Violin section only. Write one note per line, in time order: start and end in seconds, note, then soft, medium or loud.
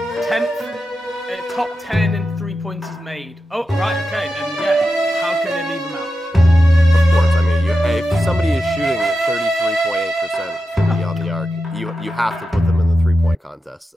0.00 0.56 A#4 medium
0.59 0.73 B4 medium
0.74 2.33 B4 medium
3.69 4.11 C#5 medium
4.12 4.79 D5 loud
4.79 5.46 E5 loud
5.45 6.30 C#5 medium
6.35 7.64 C#5 loud
7.68 8.12 D5 medium
8.12 11.65 E5 medium